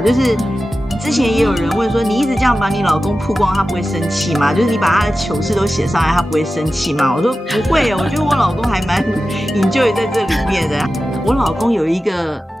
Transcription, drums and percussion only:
0.06 darbuka ka, darbuka dum, shaker
0.25 closed hi-hat, shaker
0.39 closed hi-hat, shaker
0.58 darbuka ka, shaker
0.72 kick, shaker
0.90 closed hi-hat, darbuka ka, darbuka tek, darbuka dum, claves, shaker
1.05 closed hi-hat, shaker
1.24 shaker
1.38 kick, shaker
1.57 closed hi-hat, darbuka ka, claves, shaker
1.71 snare, closed hi-hat, shaker
1.90 darbuka ka, shaker
2.04 shaker
2.23 closed hi-hat, shaker
2.37 kick, closed hi-hat, shaker
2.55 darbuka tek, shaker
2.70 darbuka ka, darbuka dum, shaker
2.89 closed hi-hat, shaker
3.03 closed hi-hat, shaker
3.21 darbuka tek, shaker
3.36 kick, snare, shaker
3.54 closed hi-hat, darbuka ka, darbuka tek, darbuka dum, claves, shaker
3.69 closed hi-hat, shaker
3.88 darbuka ka, shaker
4.03 shaker
4.21 closed hi-hat, claves, shaker
4.35 snare, closed hi-hat, shaker
4.54 shaker
4.68 darbuka tek, shaker
4.87 closed hi-hat, shaker
5.01 kick, closed hi-hat, shaker
5.20 darbuka tek, shaker
5.34 darbuka ka, darbuka dum, shaker
5.53 closed hi-hat, shaker
5.67 closed hi-hat, shaker
5.85 darbuka ka, shaker
6.00 kick, shaker
6.18 closed hi-hat, darbuka ka, darbuka tek, darbuka dum, claves, shaker
6.33 closed hi-hat, shaker
6.52 shaker
6.66 kick, shaker
6.85 closed hi-hat, darbuka ka, claves, shaker
6.99 snare, closed hi-hat, shaker
7.17 darbuka ka, shaker
7.32 shaker
7.51 closed hi-hat, shaker
7.64 kick, closed hi-hat, shaker
7.83 darbuka tek, shaker
7.97 darbuka ka, darbuka dum, shaker
8.16 closed hi-hat, shaker
8.31 closed hi-hat, shaker
8.49 darbuka tek, shaker
8.63 kick, snare, shaker
8.82 closed hi-hat, darbuka ka, darbuka tek, darbuka dum, claves, shaker
8.97 closed hi-hat, shaker
9.15 darbuka ka, shaker
9.30 shaker
9.48 closed hi-hat, claves, shaker
9.63 snare, closed hi-hat, shaker
9.82 shaker
9.96 darbuka tek, shaker
10.14 closed hi-hat, shaker
10.28 kick, closed hi-hat, shaker
10.47 darbuka tek, shaker
10.61 darbuka ka, darbuka dum, shaker
10.80 closed hi-hat, shaker
10.95 closed hi-hat, shaker
11.13 darbuka ka, darbuka tek, shaker
11.27 kick, shaker
11.45 closed hi-hat, darbuka ka, darbuka tek, darbuka dum, claves, shaker
11.61 closed hi-hat, shaker

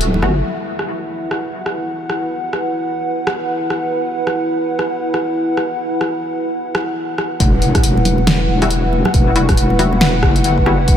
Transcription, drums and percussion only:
0.01 closed hi-hat
0.14 low conga
0.22 cross-stick, high conga
0.79 cross-stick
1.31 cross-stick
1.66 cross-stick
2.10 cross-stick
2.53 cross-stick
3.27 cross-stick
3.70 cross-stick
4.27 cross-stick
4.79 cross-stick
5.14 cross-stick
5.57 cross-stick
6.01 cross-stick
6.75 cross-stick
7.18 cross-stick
7.40 kick, closed hi-hat
7.62 closed hi-hat
7.75 kick, cross-stick, closed hi-hat
7.84 closed hi-hat
7.97 high conga
8.05 open hi-hat, low conga
8.18 high conga
8.27 cross-stick, snare, closed hi-hat
8.62 cross-stick, closed hi-hat
8.71 closed hi-hat
8.93 high conga
9.05 cross-stick, low conga
9.14 kick, closed hi-hat
9.36 closed hi-hat
9.49 kick, cross-stick, closed hi-hat
9.57 closed hi-hat
9.70 high conga
9.79 open hi-hat, low conga
9.93 high conga
10.01 snare, closed hi-hat
10.23 kick, cross-stick
10.36 closed hi-hat
10.44 closed hi-hat
10.58 kick
10.66 cross-stick, high conga
10.88 kick, closed hi-hat

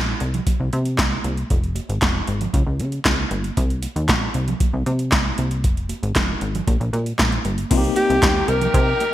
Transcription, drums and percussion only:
0.20 closed hi-hat
0.34 closed hi-hat, low conga
0.47 kick, closed hi-hat, muted conga
0.73 closed hi-hat, muted conga
0.85 closed hi-hat
0.98 kick, snare, clap, closed hi-hat, high conga
1.24 closed hi-hat, high conga
1.37 closed hi-hat
1.50 kick, closed hi-hat, muted conga
1.64 closed hi-hat
1.75 closed hi-hat, muted conga
1.90 closed hi-hat
2.01 kick, snare, clap, closed hi-hat, high conga
2.27 closed hi-hat
2.41 closed hi-hat, low conga
2.54 kick, closed hi-hat, muted conga
2.80 closed hi-hat, muted conga
2.92 closed hi-hat
3.05 kick, snare, clap, closed hi-hat, high conga
3.31 closed hi-hat, high conga
3.44 closed hi-hat
3.57 kick, closed hi-hat, muted conga
3.70 closed hi-hat
3.82 closed hi-hat, muted conga
3.96 closed hi-hat
4.08 kick, snare, clap, closed hi-hat, high conga
4.34 closed hi-hat
4.48 closed hi-hat, low conga
4.60 kick, closed hi-hat, muted conga
4.86 closed hi-hat, muted conga
4.99 closed hi-hat
5.11 kick, snare, clap, closed hi-hat, high conga
5.38 closed hi-hat, high conga
5.51 closed hi-hat
5.64 kick, closed hi-hat
5.77 closed hi-hat
5.89 closed hi-hat, muted conga
6.03 closed hi-hat
6.15 kick, snare, clap, closed hi-hat, high conga
6.41 closed hi-hat
6.55 closed hi-hat, low conga
6.67 kick, closed hi-hat, muted conga
6.81 closed hi-hat
6.93 closed hi-hat, muted conga
7.06 closed hi-hat
7.18 kick, snare, clap, closed hi-hat, high conga
7.32 closed hi-hat
7.45 closed hi-hat, high conga
7.58 closed hi-hat
7.71 kick, closed hi-hat, crash, muted conga
7.84 closed hi-hat
7.96 closed hi-hat, muted conga
8.10 closed hi-hat
8.22 kick, snare, clap, closed hi-hat, high conga
8.48 closed hi-hat
8.61 closed hi-hat, low conga
8.74 kick, closed hi-hat, muted conga
9.00 closed hi-hat, muted conga

